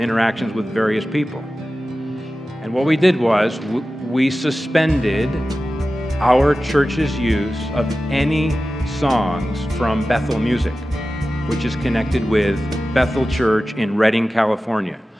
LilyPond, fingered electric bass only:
\new Staff \with { instrumentName = "Fingered electric bass" } { \clef bass \time 4/4 \key c \mixolydian \tempo 4 = 100 r1 | r1 | c,8. c,8. c,4 c,4 c,8 | d,8. d,8. d,4 c,4 c,8 |
d,8. d,8. d,4 d,4 c,8 | d,8. d,8. d,8 r2 | }